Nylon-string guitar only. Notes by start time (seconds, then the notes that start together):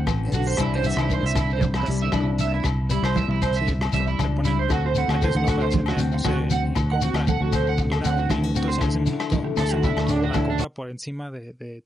Already playing: C4 A4
0.06 E3
0.32 D3
0.57 C3 E3 G3 D4 E4
0.83 G3
1.10 E3 E4
1.61 G2
1.89 G3
2.13 E3 D4
2.63 C3
2.91 G3
3.15 E3 E4
3.68 G2
3.93 G3
4.19 E3 D4
4.44 G3
4.68 D3 A3 C4 F#4
4.96 C4
5.21 A3 A4
5.72 A2
5.99 C4
6.26 A3 F#4
6.50 C4
6.75 D3
7.03 C4
7.27 A3 A4
7.77 A2
8.04 C4
8.30 E4, muted nylon-string guitar stroke
8.43 F#4
8.55 C4
8.78 D3 E4
9.06 E4
9.32 A3 E4
9.59 E4
9.85 D4
10.08 A2 E4
10.34 D4
10.59 E4